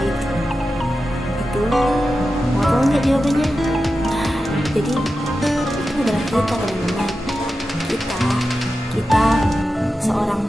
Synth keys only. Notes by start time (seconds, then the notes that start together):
Already playing: G#3 D#4 F4 C5
2.62 G3 A#3 C4 D#4
2.92 G3 A#3 C4
2.96 D#4
4.24 G3 A#3 C4 D#4
4.54 G3 A#3 C4 D#4
5.86 G#3 C4 D4 F4
6.16 G#3 C4 D4
6.20 F4
6.67 G#3 C4 D4 F4
6.97 G#3 C4 D4
7.01 F4
7.48 G#3 C4 D4 F4
7.78 G#3 C4 D4 F4
7.89 G#3 C4 D4 F4
8.19 G#3 C4 D4 F4
8.29 G#3 C4 D4 F4
8.50 G#3 C4 D4 F4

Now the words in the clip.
itu? Itu mau tahu nggak jawabannya? Jadi itu adalah kita teman-teman. Kita kita seorang